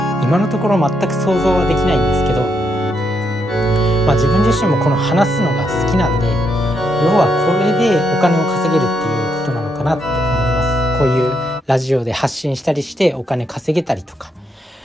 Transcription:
Already playing: C#3 F3 G#3 C#4 G#4 F5 G#5
1.29 F#1 F#2 C#4 F#4 A4
2.40 G#2
2.94 B4
3.49 A1 A2 F#4 A4 C#5
4.57 C#3 B4
5.66 A#1 A#2 E4 F#4 A#4
5.94 B4
6.21 C#5
6.48 D5
6.75 D3 F#4 A#4 C#5
7.87 F#3 A#4 C#5 F#5
8.95 D3
10.01 B1 B2 B4 E5
11.07 D3

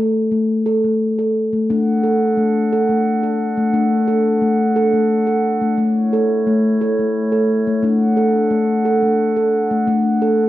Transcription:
Already playing: A4
0.32 A3
0.66 A4
0.84 A3
1.19 A4
1.53 A3
1.69 A3 D4 A4 F#5
2.03 A4
2.37 A3
2.72 A4
2.89 A3
3.23 A4
3.57 A3
3.74 A3 D4
4.08 A4
4.42 A3
4.76 A4
4.94 A3
5.27 A4
5.62 A3
5.78 A3 E4 C#5
6.13 A4
6.47 A3
6.81 A4
6.99 A3
7.32 A4
7.67 A3
7.83 A3 D4 A4 F#5
8.17 A4
8.50 A3
8.85 A4
9.02 A3
9.36 A4
9.71 A3
9.87 A3 D4 A4 F#5
10.22 A4

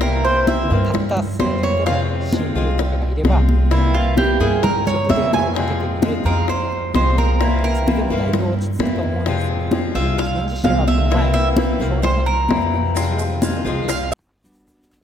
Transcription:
Already playing: C2
0.01 C3 E3 A#3 C4 E4 A#4, high bongo, high conga
0.25 C5, high bongo, high conga
0.47 E3 A#3 C4 E4 E5, high bongo, high conga
0.70 G2 E3 A#3 C4 E4, high bongo, high conga
0.93 muted steel-string acoustic guitar stroke, high bongo, high conga, low conga
1.17 high conga, low conga
1.39 F2 E3 A#3 C4 E4 C5, high bongo, low bongo, high conga
1.63 C#5, high bongo
1.86 C3 F3 G#3 C4 F4 F5, high bongo, high conga
2.09 high conga
2.33 F3 G#3 C4 F4, high bongo, high conga
2.55 C2 F3 G#3 C4 F4, high conga
2.79 muted steel-string acoustic guitar stroke, high bongo, high conga
3.02 high conga
3.24 C2 F3 G#3 C4 F4, high bongo, low bongo, high conga
3.49 high conga
3.71 C3 E3 A#3 C4 E4, high bongo, high conga
3.94 F4, high bongo, high conga
4.17 E3 A#3 C4 E4 G4, high bongo, high conga
4.40 G2 E3 A#3 C4 E4 G#4, high bongo, high conga
4.63 A#4, muted steel-string acoustic guitar stroke, high bongo, high conga, low conga
4.87 C#5, high conga, low conga
5.09 F2 E3 A#3 C4 E4 E5, high bongo, low bongo, high conga
5.33 G#5, high bongo, high conga
5.55 C3 F3 G#3 C4 F4, high bongo, high conga
5.80 high conga
6.02 F3 G#3 C4 F4, high bongo, high conga
6.24 F2 F3 G#3 C4 F4 A#4, high conga
6.48 C5, muted steel-string acoustic guitar stroke, high bongo, high conga
6.72 high conga
6.94 C2 F3 G#3 C4 F4 C5, high bongo, low bongo, high conga
7.18 A#4, high conga
7.40 C3 E3 A#3 C4 E4, high bongo, high conga
7.64 A#4, high bongo, high conga
7.86 E3 A#3 C4 E4, high bongo, high conga
8.10 G2 E3 A#3 C4 E4, high bongo, high conga
8.33 muted steel-string acoustic guitar stroke, high bongo, high conga, low conga
8.57 high conga
8.79 F2 E3 A#3 C4 E4, high bongo, low bongo, high conga
9.03 high bongo
9.26 C3 F3 G#3 C4 F4, high bongo, high conga
9.48 high conga
9.71 F3 G#3 C4 F4, high bongo, high conga
9.95 C2 F3 G#3 C4 F4 E5, high conga
10.18 F5, muted steel-string acoustic guitar stroke, high bongo, high conga
10.41 high conga
10.64 C2 F3 G#3 C4 F4 F5, high bongo, low bongo, high conga
10.88 E5, high conga
11.10 C3 E3 A#3 C4 E4, high bongo, high conga
11.34 E5, high bongo, high conga
11.56 E3 A#3 C4 E4, high bongo, high conga
11.79 C2 E3 A#3 C4 E4, high bongo, high conga
12.02 C5, muted steel-string acoustic guitar stroke, high bongo, high conga, low conga
12.26 A#4, high conga
12.48 F2 E3 A#3 C4 E4, high bongo, low bongo, high conga
12.74 high bongo
12.95 C3 F3 G#3 C4 F4, high bongo, high conga, maracas
13.18 high conga, maracas
13.41 F3 G#3 C4 F4, high bongo, high conga, maracas
13.65 C2 F3 G#3 C4 F4, high conga, maracas
13.88 F5, muted steel-string acoustic guitar stroke, high bongo, high conga, maracas

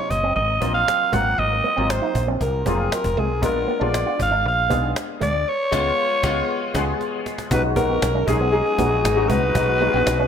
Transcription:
Already playing: C3 F#3 A#3 C4 F4 C#5
0.10 F#1 D#5, muted clean electric guitar stroke, cajon bass
0.23 C4
0.36 G#1 D#5, cajon slap
0.49 cajon slap
0.60 A#1 F#3 A#3 C4 F4, cajon bass
0.74 F5, cajon slap
0.88 cajon slap
1.12 G#1 F#3 G#3 A#3 C4 F4 F#5, cajon bass
1.38 G#1 D#5, cajon slap
1.51 muted clean electric guitar stroke
1.64 A#3, cajon slap
1.77 G#1 F#3 A#3 C4 F4
1.90 C5, cajon slap
2.02 D#4
2.15 A#1, muted clean electric guitar stroke, cajon bass
2.28 C4
2.41 C2 A#4, cajon bass
2.54 cajon slap
2.66 F1 F#3 A#3 C4 F4 G#4, cajon bass
2.92 A#4, cajon slap
3.04 F1, cajon bass
3.17 C2 G#3 G#4
3.29 B1
3.42 A#1 G#3 B3 D4 F4 A#4, cajon bass
3.55 muted clean electric guitar stroke
3.67 A#3, cajon slap
3.80 A#1 G#3 B3 D4 F4 D5
3.94 cajon slap
4.06 F4
4.19 G#1 F5, muted clean electric guitar stroke, cajon bass
4.31 D4
4.45 A#1 F5, cajon slap
4.58 cajon slap
4.70 B1 G#3 A#3 B3 D4 G#4, cajon bass
4.96 cajon slap
5.20 D2 G#3 D5, cajon bass
5.48 C#5
5.71 C#2 G#3 B3 F4, cajon bass, cajon slap
6.23 C#2 G#3 B3 F4, cajon bass, cajon slap
6.74 C#2 G#3 B3 G#4, cajon bass, cajon slap
7.01 cajon slap
7.26 cajon slap
7.38 cajon slap
7.51 B1 G#3 C#4 D#4 F#4 B4, cajon bass
7.63 muted clean electric guitar stroke
7.76 G#3 A#3 C#4 D#4 F#4 A#4, cajon bass
7.89 A#1 B3
8.02 B1, cajon slap
8.15 C#4
8.27 B1 G#3 C#4 D#4 G#4, muted clean electric guitar stroke, cajon bass
8.40 B3
8.52 F#3 G#3 B3 C#4 D#4 F#4 G#4, cajon slap
8.66 cajon slap
8.78 A#1 G#3 A#3 C#4 D#4 F#4, cajon bass
9.05 G#1, cajon slap
9.15 G#3 C#4 D#4 F#4
9.29 C2 G#3 B4, cajon bass
9.53 B1 G#3 C#4 D#4 F#4, cajon bass
9.68 muted clean electric guitar stroke
9.80 G#3 A#3 C#4 D#4 F#4, cajon slap
9.87 G#4
9.94 A#1 B3
10.06 B1, cajon slap
10.19 C#4

